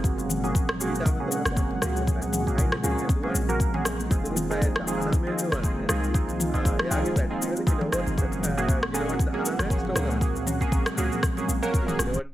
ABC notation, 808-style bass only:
X:1
M:4/4
L:1/16
Q:"Swing 16ths" 1/4=118
K:Gblyd
V:1 name="808-style bass" clef=bass
G,,,8 z3 G,,,3 D,,2- | D,,4 B,,, z D,, z3 B,,,6 | F,,,8 z3 F,,,3 C,,2- | C,,4 A,,, z C,, z6 z F,,, F,,, |
G,,,8 z3 G,,,3 D,,2- | D,,4 B,,, z D,, z3 B,,, z3 G,,,2 |]